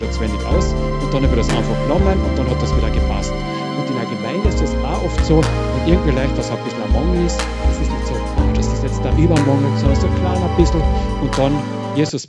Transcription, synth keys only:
0, 0, Header, 1, 2, 480
1, 0, Start_track
1, 0, Tempo, 983607
1, 251, Time_signature, 4, 2, 24, 8
1, 5902, End_track
2, 0, Start_track
2, 0, Title_t, "Synth keys"
2, 0, Program_c, 0, 88
2, 0, Control_c, 0, 64, 127
2, 0, Note_on_c, 0, 48, 84
2, 0, Note_on_c, 0, 58, 80
2, 0, Note_on_c, 0, 62, 79
2, 0, Note_on_c, 0, 65, 77
2, 0, Note_on_c, 0, 72, 101
2, 248, Note_on_c, 0, 50, 89
2, 252, Note_on_c, 0, 57, 80
2, 256, Note_on_c, 0, 64, 81
2, 258, Note_off_c, 0, 58, 0
2, 258, Control_c, 0, 64, 0
2, 259, Note_off_c, 0, 72, 0
2, 260, Note_off_c, 0, 62, 0
2, 260, Note_on_c, 0, 66, 65
2, 261, Note_off_c, 0, 48, 0
2, 262, Note_off_c, 0, 65, 0
2, 263, Note_on_c, 0, 72, 96
2, 287, Note_off_c, 0, 66, 0
2, 291, Note_on_c, 0, 67, 82
2, 346, Control_c, 0, 64, 127
2, 677, Note_off_c, 0, 50, 0
2, 679, Note_off_c, 0, 57, 0
2, 681, Note_off_c, 0, 64, 0
2, 685, Note_off_c, 0, 72, 0
2, 699, Note_off_c, 0, 67, 0
2, 728, Note_on_c, 0, 50, 93
2, 732, Note_on_c, 0, 57, 82
2, 736, Note_on_c, 0, 64, 85
2, 740, Note_on_c, 0, 67, 80
2, 744, Note_on_c, 0, 72, 97
2, 943, Note_off_c, 0, 50, 0
2, 945, Note_off_c, 0, 57, 0
2, 947, Note_off_c, 0, 64, 0
2, 949, Note_off_c, 0, 67, 0
2, 951, Note_off_c, 0, 72, 0
2, 967, Note_on_c, 0, 50, 86
2, 972, Note_on_c, 0, 57, 73
2, 975, Note_on_c, 0, 64, 78
2, 979, Note_on_c, 0, 67, 82
2, 983, Note_on_c, 0, 72, 97
2, 1824, Note_off_c, 0, 50, 0
2, 1826, Note_off_c, 0, 57, 0
2, 1828, Note_off_c, 0, 64, 0
2, 1830, Note_off_c, 0, 67, 0
2, 1832, Note_off_c, 0, 72, 0
2, 2167, Note_on_c, 0, 46, 88
2, 2171, Note_on_c, 0, 58, 79
2, 2175, Note_on_c, 0, 63, 80
2, 2177, Control_c, 0, 64, 0
2, 2179, Note_on_c, 0, 68, 79
2, 2183, Note_on_c, 0, 72, 94
2, 2273, Control_c, 0, 64, 127
2, 2597, Note_off_c, 0, 46, 0
2, 2599, Note_off_c, 0, 58, 0
2, 2600, Note_off_c, 0, 63, 0
2, 2602, Note_off_c, 0, 68, 0
2, 2604, Note_off_c, 0, 72, 0
2, 2648, Note_on_c, 0, 46, 91
2, 2652, Note_on_c, 0, 58, 84
2, 2656, Note_on_c, 0, 63, 77
2, 2660, Note_on_c, 0, 68, 78
2, 2664, Note_on_c, 0, 75, 95
2, 2863, Note_off_c, 0, 46, 0
2, 2865, Note_off_c, 0, 58, 0
2, 2867, Note_off_c, 0, 63, 0
2, 2869, Note_off_c, 0, 68, 0
2, 2871, Note_off_c, 0, 75, 0
2, 2887, Note_on_c, 0, 46, 82
2, 2891, Note_on_c, 0, 58, 79
2, 2895, Note_on_c, 0, 63, 78
2, 2899, Note_on_c, 0, 68, 77
2, 2903, Note_on_c, 0, 72, 96
2, 3495, Note_on_c, 0, 79, 68
2, 3607, Note_off_c, 0, 79, 0
2, 3615, Note_on_c, 0, 80, 74
2, 3744, Note_off_c, 0, 46, 0
2, 3746, Note_off_c, 0, 58, 0
2, 3748, Note_off_c, 0, 63, 0
2, 3750, Note_off_c, 0, 68, 0
2, 3752, Note_off_c, 0, 72, 0
2, 3841, Note_off_c, 0, 80, 0
2, 3855, Note_on_c, 0, 82, 71
2, 3967, Note_off_c, 0, 82, 0
2, 3975, Note_on_c, 0, 80, 66
2, 4088, Note_on_c, 0, 45, 83
2, 4091, Note_on_c, 0, 57, 81
2, 4095, Note_on_c, 0, 62, 82
2, 4096, Control_c, 0, 64, 0
2, 4099, Note_on_c, 0, 67, 77
2, 4103, Note_on_c, 0, 71, 92
2, 4190, Control_c, 0, 64, 127
2, 4201, Note_off_c, 0, 80, 0
2, 4517, Note_off_c, 0, 45, 0
2, 4519, Note_off_c, 0, 57, 0
2, 4521, Note_off_c, 0, 62, 0
2, 4523, Note_off_c, 0, 67, 0
2, 4524, Note_off_c, 0, 71, 0
2, 4566, Note_on_c, 0, 45, 91
2, 4570, Note_on_c, 0, 57, 81
2, 4574, Note_on_c, 0, 62, 83
2, 4578, Note_on_c, 0, 67, 80
2, 4582, Note_on_c, 0, 71, 97
2, 4782, Note_off_c, 0, 45, 0
2, 4784, Note_off_c, 0, 57, 0
2, 4786, Note_off_c, 0, 62, 0
2, 4788, Note_off_c, 0, 67, 0
2, 4790, Note_off_c, 0, 71, 0
2, 4807, Note_on_c, 0, 45, 89
2, 4812, Note_on_c, 0, 57, 82
2, 4815, Note_on_c, 0, 62, 82
2, 4819, Note_on_c, 0, 67, 80
2, 4823, Note_on_c, 0, 73, 100
2, 5664, Note_off_c, 0, 45, 0
2, 5666, Note_off_c, 0, 57, 0
2, 5668, Note_off_c, 0, 62, 0
2, 5670, Note_off_c, 0, 67, 0
2, 5672, Note_off_c, 0, 73, 0
2, 5902, End_track
0, 0, End_of_file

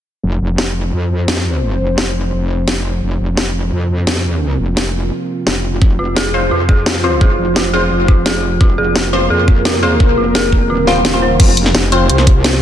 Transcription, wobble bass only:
0, 0, Header, 1, 2, 480
1, 0, Start_track
1, 0, Tempo, 348837
1, 323, Time_signature, 4, 2, 24, 8
1, 17354, End_track
2, 0, Start_track
2, 0, Title_t, "Wobble bass"
2, 0, Program_c, 0, 39
2, 322, Note_on_c, 0, 29, 94
2, 543, Note_off_c, 0, 29, 0
2, 562, Note_on_c, 0, 29, 95
2, 1263, Note_off_c, 0, 29, 0
2, 1283, Note_on_c, 0, 41, 95
2, 2464, Note_off_c, 0, 41, 0
2, 2482, Note_on_c, 0, 29, 98
2, 3183, Note_off_c, 0, 29, 0
2, 3203, Note_on_c, 0, 29, 94
2, 4144, Note_off_c, 0, 29, 0
2, 4163, Note_on_c, 0, 29, 92
2, 4384, Note_off_c, 0, 29, 0
2, 4404, Note_on_c, 0, 29, 98
2, 5104, Note_off_c, 0, 29, 0
2, 5124, Note_on_c, 0, 41, 95
2, 6304, Note_off_c, 0, 41, 0
2, 6323, Note_on_c, 0, 29, 98
2, 7024, Note_off_c, 0, 29, 0
2, 7522, Note_on_c, 0, 29, 91
2, 7983, Note_off_c, 0, 29, 0
2, 8002, Note_on_c, 0, 29, 95
2, 8223, Note_off_c, 0, 29, 0
2, 8242, Note_on_c, 0, 29, 94
2, 8943, Note_off_c, 0, 29, 0
2, 8963, Note_on_c, 0, 41, 97
2, 10143, Note_off_c, 0, 41, 0
2, 10163, Note_on_c, 0, 29, 97
2, 10864, Note_off_c, 0, 29, 0
2, 10883, Note_on_c, 0, 29, 93
2, 11824, Note_off_c, 0, 29, 0
2, 11843, Note_on_c, 0, 29, 93
2, 12064, Note_off_c, 0, 29, 0
2, 12083, Note_on_c, 0, 29, 93
2, 12784, Note_off_c, 0, 29, 0
2, 12803, Note_on_c, 0, 41, 92
2, 13983, Note_off_c, 0, 41, 0
2, 14002, Note_on_c, 0, 29, 99
2, 14703, Note_off_c, 0, 29, 0
2, 14722, Note_on_c, 0, 27, 97
2, 15183, Note_off_c, 0, 27, 0
2, 15202, Note_on_c, 0, 27, 97
2, 15663, Note_off_c, 0, 27, 0
2, 15683, Note_on_c, 0, 29, 96
2, 16144, Note_off_c, 0, 29, 0
2, 16163, Note_on_c, 0, 29, 95
2, 16624, Note_off_c, 0, 29, 0
2, 16644, Note_on_c, 0, 36, 94
2, 17344, Note_off_c, 0, 36, 0
2, 17354, End_track
0, 0, End_of_file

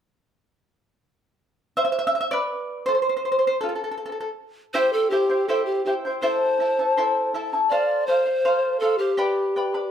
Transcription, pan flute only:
0, 0, Header, 1, 2, 480
1, 0, Start_track
1, 0, Key_signature, 0, "minor"
1, 0, Tempo, 742574
1, 1146, Time_signature, 2, 2, 24, 8
1, 6402, End_track
2, 0, Start_track
2, 0, Title_t, "Pan flute"
2, 0, Program_c, 0, 75
2, 3062, Note_on_c, 0, 72, 92
2, 3187, Note_on_c, 0, 69, 88
2, 3197, Note_off_c, 0, 72, 0
2, 3299, Note_on_c, 0, 67, 79
2, 3308, Note_off_c, 0, 69, 0
2, 3544, Note_on_c, 0, 69, 69
2, 3554, Note_off_c, 0, 67, 0
2, 3652, Note_off_c, 0, 69, 0
2, 3656, Note_on_c, 0, 67, 69
2, 3772, Note_off_c, 0, 67, 0
2, 3784, Note_on_c, 0, 67, 69
2, 3838, Note_off_c, 0, 67, 0
2, 4021, Note_on_c, 0, 72, 84
2, 4716, Note_off_c, 0, 72, 0
2, 4976, Note_on_c, 0, 74, 89
2, 5214, Note_on_c, 0, 72, 95
2, 5224, Note_off_c, 0, 74, 0
2, 5683, Note_off_c, 0, 72, 0
2, 5687, Note_on_c, 0, 69, 82
2, 5807, Note_on_c, 0, 67, 80
2, 5817, Note_off_c, 0, 69, 0
2, 6402, Note_off_c, 0, 67, 0
2, 6402, End_track
0, 0, End_of_file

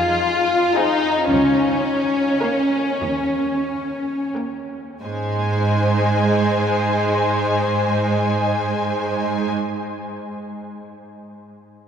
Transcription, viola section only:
0, 0, Header, 1, 2, 480
1, 0, Start_track
1, 0, Key_signature, -4, "major"
1, 0, Tempo, 1081081
1, 580, Time_signature, 6, 3, 24, 8
1, 1070, Tempo, 1239669
1, 1550, Tempo, 1369863
1, 2030, Tempo, 1265823
1, 2990, Tempo, 1242236
1, 4659, End_track
2, 0, Start_track
2, 0, Title_t, "Viola section"
2, 0, Program_c, 0, 48
2, 343, Note_on_c, 0, 60, 44
2, 343, Note_on_c, 0, 68, 42
2, 520, Note_off_c, 0, 60, 0
2, 520, Note_off_c, 0, 68, 0
2, 1074, Note_on_c, 0, 70, 45
2, 1075, Note_on_c, 0, 58, 41
2, 1244, Note_off_c, 0, 58, 0
2, 1244, Note_off_c, 0, 70, 0
2, 1795, Note_on_c, 0, 70, 26
2, 1796, Note_on_c, 0, 58, 25
2, 1974, Note_off_c, 0, 58, 0
2, 1974, Note_off_c, 0, 70, 0
2, 2032, Note_on_c, 0, 56, 30
2, 2032, Note_on_c, 0, 72, 31
2, 3741, Note_off_c, 0, 56, 0
2, 3742, Note_off_c, 0, 72, 0
2, 4659, End_track
0, 0, End_of_file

